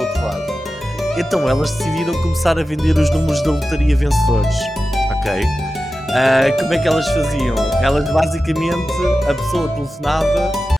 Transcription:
0.00 0.15 D#5 loud
0.15 0.59 D2 medium
0.15 0.31 F5 loud
0.32 0.47 D5 medium
0.48 0.65 C5 medium
0.65 0.81 A#4 medium
0.81 1.26 A1 medium
0.81 0.97 B4 loud
0.98 1.14 D5 loud
1.14 1.30 F5 loud
1.31 1.47 D5 loud
1.47 1.91 A1 loud
1.47 1.63 C5 medium
1.64 1.79 B4 medium
1.80 1.96 A4 medium
1.97 2.12 B4 loud
2.13 2.57 E1 medium
2.13 2.44 C5 medium
2.78 3.23 E1 loud
2.78 2.95 B4 medium
2.96 3.12 D5 medium
3.12 3.28 E5 loud
3.29 3.44 D5 loud
3.45 3.73 C2 medium
3.45 3.61 E5 medium
3.62 3.71 G#5 loud
3.77 4.05 B1 medium
4.10 4.55 A1 loud
4.10 4.27 A5 medium
4.27 4.43 C5 medium
4.43 4.60 E5 medium
4.60 4.76 A5 loud
4.76 5.21 G1 loud
4.76 4.93 B5 loud
4.93 5.03 G5 loud
5.26 5.41 G#5 loud
5.42 5.87 D2 medium
5.42 5.58 A5 loud
5.59 5.74 G5 medium
5.75 5.92 F#5 loud
5.92 6.08 E5 loud
6.08 6.53 A1 medium
6.08 6.25 F5 loud
6.25 6.41 A4 medium
6.42 6.58 D5 medium
6.58 6.73 F5 loud
6.74 6.96 A1 medium
6.74 6.90 E5 medium
6.91 7.06 F5 loud
7.06 7.35 A1 medium
7.06 7.23 D5 medium
7.23 7.39 B4 medium
7.39 7.68 G1 medium
7.39 7.56 C5 loud
7.57 7.72 E5 loud
7.72 8.01 F1 medium
7.72 7.89 G5 loud
7.89 8.05 F5 loud
8.06 8.28 E1 medium
8.06 8.52 E5 medium
8.39 8.67 D2 medium
8.56 8.71 C5 loud
8.71 9.00 C2 medium
8.71 8.88 B4 loud
8.88 9.04 C5 loud
9.04 9.33 B1 medium
9.04 9.21 D5 loud
9.22 9.37 B4 loud
9.38 9.82 A1 medium
9.38 9.55 C5 loud
9.55 9.64 E4 medium
10.03 10.49 G1 medium
10.03 10.20 B4 medium
10.21 10.36 D5 loud
10.37 10.53 G5 medium
10.54 10.69 B5 loud
10.70 10.77 D2 medium
10.70 10.77 A5 loud

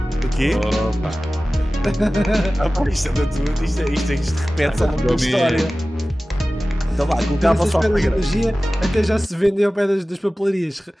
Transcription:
0.00 0.10 D#1 loud
0.00 9.27 D#3 medium
0.00 9.27 F#3 medium
0.00 9.27 A#3 medium
0.00 9.27 D#4 medium
0.00 0.65 F#4 medium
0.00 3.14 F#4 medium
0.00 0.65 F#5 loud
0.12 0.41 D#1 loud
0.12 closed hi-hat medium
0.22 finger snap medium
0.32 closed hi-hat medium
0.42 1.02 A#1 loud
0.52 0.62 D#4 medium
0.52 0.62 A#4 medium
0.52 0.62 D#5 medium
0.52 closed hi-hat medium
0.63 finger snap medium
0.72 0.99 F#4 medium
0.72 0.99 F#5 medium
0.72 snare loud
0.72 clap medium
0.72 closed hi-hat medium
0.93 closed hi-hat medium
1.03 1.42 D#2 medium
1.13 closed hi-hat medium
1.24 finger snap medium
1.33 open hi-hat medium
1.44 1.83 D#1 loud
1.54 1.63 D#4 medium
1.54 1.63 A#4 medium
1.54 1.63 D#5 medium
1.54 kick loud
1.54 closed hi-hat medium
1.74 2.01 C#4 medium
1.74 2.01 C#5 medium
1.74 closed hi-hat medium
1.84 2.03 D#1 loud
1.84 finger snap medium
1.94 closed hi-hat medium
2.05 2.23 F1 loud
2.14 3.08 A#3 medium
2.14 2.24 D#4 medium
2.14 2.24 A#4 medium
2.14 3.08 A#4 loud
2.14 2.24 D#5 medium
2.14 closed hi-hat medium
2.25 3.04 F#1 medium
2.25 finger snap medium
2.35 snare loud
2.35 clap medium
2.35 closed hi-hat medium
2.45 finger snap medium
2.55 closed hi-hat medium
2.75 closed hi-hat medium
2.86 kick medium
2.95 open hi-hat medium
3.06 3.14 D#1 medium
3.06 finger snap medium
3.16 3.34 D#1 loud
3.16 3.25 D#4 medium
3.16 3.89 D#4 medium
3.16 9.27 G#4 medium
3.16 3.25 A#4 medium
3.16 3.89 D#5 loud
3.16 3.25 D#5 loud
3.16 kick loud
3.16 closed hi-hat medium
3.36 3.65 D#1 loud
3.36 closed hi-hat medium
3.46 finger snap medium
3.56 closed hi-hat medium
3.67 4.26 A#1 loud
3.76 3.86 D#4 medium
3.76 3.86 A#4 medium
3.76 3.86 D#5 medium
3.76 closed hi-hat medium
3.87 finger snap medium
3.97 4.23 D#4 medium
3.97 4.23 D#5 medium
3.97 snare loud
3.97 clap medium
3.97 closed hi-hat medium
4.17 closed hi-hat medium
4.28 4.66 D#2 loud
4.37 closed hi-hat medium
4.48 finger snap medium
4.58 open hi-hat medium
4.68 5.07 D#1 loud
4.78 4.87 D#4 medium
4.78 4.87 A#4 medium
4.78 4.87 D#5 medium
4.78 kick loud
4.78 closed hi-hat medium
4.98 5.25 C#4 medium
4.98 5.25 C#5 medium
4.98 closed hi-hat medium
5.09 5.27 D#1 loud
5.09 finger snap medium
5.18 closed hi-hat medium
5.39 6.32 A#3 medium
5.39 5.48 D#4 medium
5.39 5.48 A#4 medium
5.39 6.32 A#4 loud
5.39 5.48 D#5 medium
5.39 closed hi-hat medium
5.49 6.08 D#2 medium
5.49 finger snap medium
5.59 snare loud
5.59 clap medium
5.59 closed hi-hat medium
5.70 finger snap medium
5.79 closed hi-hat medium
6.00 closed hi-hat medium
6.10 kick medium
6.20 open hi-hat loud
6.30 6.39 F#1 loud
6.30 finger snap medium
6.40 6.59 D#1 loud
6.40 6.50 D#4 medium
6.40 7.13 D#4 medium
6.40 6.50 A#4 medium
6.40 6.50 D#5 medium
6.40 7.13 D#5 loud
6.40 kick loud
6.40 closed hi-hat medium
6.60 6.89 D#1 loud
6.60 closed hi-hat medium
6.71 finger snap medium
6.81 closed hi-hat medium
6.91 7.50 A#1 loud
7.01 7.10 D#4 medium
7.01 7.10 A#4 medium
7.01 7.10 D#5 medium
7.01 closed hi-hat medium
7.11 finger snap medium
7.21 7.48 D#4 medium
7.21 7.48 D#5 medium
7.21 snare loud
7.21 clap medium
7.21 closed hi-hat medium
7.41 closed hi-hat medium
7.52 7.91 D#2 loud
7.62 closed hi-hat medium
7.72 finger snap medium
7.82 open hi-hat loud
7.92 8.31 D#1 loud
8.02 8.12 D#4 medium
8.02 8.12 A#4 medium
8.02 8.12 D#5 medium
8.02 kick loud
8.02 closed hi-hat medium
8.22 8.49 G#4 medium
8.22 8.49 G#5 medium
8.22 closed hi-hat medium
8.33 8.52 D#1 loud
8.33 finger snap medium
8.43 closed hi-hat medium
8.53 8.92 F#1 loud
8.63 8.73 D#4 medium
8.63 8.73 A#4 medium
8.63 9.27 A#4 medium
8.63 8.73 D#5 medium
8.63 9.27 A#5 medium
8.63 closed hi-hat medium
8.74 finger snap medium
8.83 snare loud
8.83 clap medium
8.83 closed hi-hat medium
8.94 9.27 D#2 loud
8.94 finger snap medium
9.04 closed hi-hat medium
9.24 closed hi-hat medium

